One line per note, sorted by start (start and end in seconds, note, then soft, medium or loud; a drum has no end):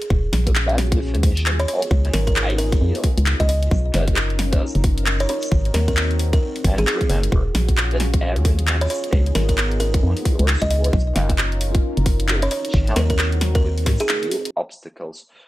0.02 closed hi-hat medium
0.10 0.29 D#1 loud
0.10 1.67 C#4 medium
0.10 5.25 F4 medium
0.10 1.67 F#4 medium
0.10 3.68 G#4 medium
0.10 kick loud
0.33 1.16 A#1 medium
0.33 snare medium
0.33 open hi-hat loud
0.47 kick medium
0.47 closed hi-hat medium
0.55 clap loud
0.69 closed hi-hat soft
0.78 snare medium
0.78 open hi-hat loud
0.92 kick loud
0.92 closed hi-hat medium
1.15 1.66 D#2 loud
1.15 closed hi-hat medium
1.23 kick loud
1.23 open hi-hat loud
1.37 closed hi-hat medium
1.46 clap loud
1.59 1.65 C#5 medium
1.59 closed hi-hat medium
1.68 3.69 B3 medium
1.68 3.69 D#4 medium
1.68 1.77 C#5 medium
1.68 open hi-hat loud
1.82 closed hi-hat medium
1.91 2.10 C#2 loud
1.91 kick loud
2.05 closed hi-hat soft
2.13 2.78 G#1 medium
2.13 2.22 A#4 medium
2.13 snare medium
2.13 open hi-hat loud
2.27 2.33 A#4 medium
2.27 kick medium
2.27 closed hi-hat medium
2.36 clap loud
2.50 closed hi-hat soft
2.58 2.79 A#4 medium
2.58 open hi-hat loud
2.72 kick loud
2.72 closed hi-hat medium
2.81 2.92 F2 medium
2.95 open hi-hat medium
3.04 kick loud
3.04 open hi-hat loud
3.17 3.34 C#2 loud
3.17 closed hi-hat medium
3.26 clap loud
3.40 3.68 C#2 medium
3.40 3.46 D#5 medium
3.40 kick medium
3.40 closed hi-hat medium
3.49 3.58 D#5 medium
3.49 open hi-hat loud
3.63 closed hi-hat medium
3.71 3.90 B1 loud
3.71 5.28 C#4 medium
3.71 7.29 D#4 medium
3.71 7.29 A#4 medium
3.71 kick loud
3.94 4.59 F#1 medium
3.94 snare medium
3.94 open hi-hat loud
4.08 kick medium
4.08 closed hi-hat medium
4.16 clap loud
4.30 closed hi-hat soft
4.39 snare medium
4.39 open hi-hat loud
4.53 kick loud
4.53 closed hi-hat medium
4.75 5.26 F#1 loud
4.75 closed hi-hat soft
4.84 kick loud
4.84 open hi-hat loud
4.98 closed hi-hat medium
5.06 clap loud
5.20 5.26 C#5 medium
5.20 closed hi-hat soft
5.29 7.30 C4 medium
5.29 7.30 F#4 medium
5.29 5.38 C#5 medium
5.29 open hi-hat loud
5.43 closed hi-hat medium
5.52 5.71 G#1 loud
5.52 kick loud
5.65 closed hi-hat soft
5.74 6.39 D#2 medium
5.74 5.83 A#4 medium
5.74 snare medium
5.74 open hi-hat loud
5.88 5.94 A#4 medium
5.88 kick medium
5.88 closed hi-hat medium
5.97 clap loud
6.11 closed hi-hat soft
6.19 open hi-hat loud
6.33 6.52 A#4 medium
6.33 kick loud
6.33 closed hi-hat medium
6.56 open hi-hat medium
6.64 6.75 G#1 medium
6.64 kick loud
6.64 open hi-hat loud
6.78 6.85 G#1 medium
6.78 6.84 G#4 medium
6.78 closed hi-hat medium
6.87 6.96 G#4 medium
6.87 clap loud
7.01 kick medium
7.01 closed hi-hat soft
7.10 7.29 F#1 medium
7.10 open hi-hat loud
7.23 closed hi-hat medium
7.32 7.51 D#1 loud
7.32 8.89 C#4 medium
7.32 10.89 F4 medium
7.32 8.89 F#4 medium
7.32 10.90 G#4 medium
7.32 kick loud
7.55 8.38 A#1 medium
7.55 snare medium
7.55 open hi-hat loud
7.69 kick medium
7.69 closed hi-hat medium
7.77 clap loud
7.91 closed hi-hat soft
8.00 snare medium
8.00 open hi-hat loud
8.14 kick loud
8.14 closed hi-hat medium
8.36 8.87 D#2 loud
8.36 closed hi-hat medium
8.45 kick loud
8.45 open hi-hat loud
8.59 closed hi-hat medium
8.67 clap loud
8.81 8.87 C#5 medium
8.81 closed hi-hat medium
8.90 10.91 B3 medium
8.90 10.91 D#4 medium
8.90 8.99 C#5 medium
8.90 open hi-hat loud
9.04 closed hi-hat medium
9.13 9.32 C#2 loud
9.13 kick loud
9.26 closed hi-hat soft
9.35 10.00 G#1 medium
9.35 9.44 A#4 medium
9.35 snare medium
9.35 open hi-hat loud
9.49 9.54 A#4 medium
9.49 kick medium
9.49 closed hi-hat medium
9.58 clap loud
9.72 closed hi-hat soft
9.80 10.00 A#4 medium
9.80 open hi-hat loud
9.94 kick loud
9.94 closed hi-hat medium
10.03 10.14 F2 medium
10.17 open hi-hat medium
10.25 kick loud
10.25 open hi-hat loud
10.39 10.56 C#2 loud
10.39 closed hi-hat medium
10.48 clap loud
10.62 10.90 C#2 medium
10.62 10.67 D#5 medium
10.62 kick medium
10.62 closed hi-hat medium
10.71 10.79 D#5 medium
10.71 open hi-hat loud
10.84 closed hi-hat medium
10.93 11.12 B1 loud
10.93 12.49 C#4 medium
10.93 14.50 D#4 medium
10.93 12.49 F4 medium
10.93 14.50 A#4 medium
10.93 kick loud
11.16 11.81 F#1 medium
11.16 snare medium
11.16 open hi-hat loud
11.30 kick medium
11.30 closed hi-hat medium
11.38 clap loud
11.52 closed hi-hat soft
11.61 open hi-hat loud
11.75 kick loud
11.75 closed hi-hat medium
11.97 12.48 F#1 loud
11.97 closed hi-hat medium
12.06 kick loud
12.06 open hi-hat loud
12.20 closed hi-hat medium
12.28 clap loud
12.42 12.48 C#5 medium
12.42 closed hi-hat medium
12.51 14.51 C4 medium
12.51 14.51 F#4 medium
12.51 12.60 C#5 medium
12.51 open hi-hat loud
12.65 closed hi-hat medium
12.74 12.93 G#1 loud
12.74 kick loud
12.87 closed hi-hat soft
12.96 13.88 D#2 medium
12.96 13.05 A#4 medium
12.96 snare medium
12.96 open hi-hat loud
13.10 13.16 A#4 medium
13.10 kick medium
13.10 closed hi-hat medium
13.19 clap loud
13.32 closed hi-hat soft
13.41 snare medium
13.41 open hi-hat loud
13.55 13.74 A#4 medium
13.55 kick loud
13.55 closed hi-hat medium
13.78 open hi-hat medium
13.86 13.97 G#2 medium
13.86 kick loud
13.86 snare medium
13.86 open hi-hat loud
14.00 14.06 G#4 loud
14.00 closed hi-hat medium
14.09 14.18 G#4 medium
14.09 clap loud
14.23 closed hi-hat medium
14.31 open hi-hat loud
14.45 closed hi-hat medium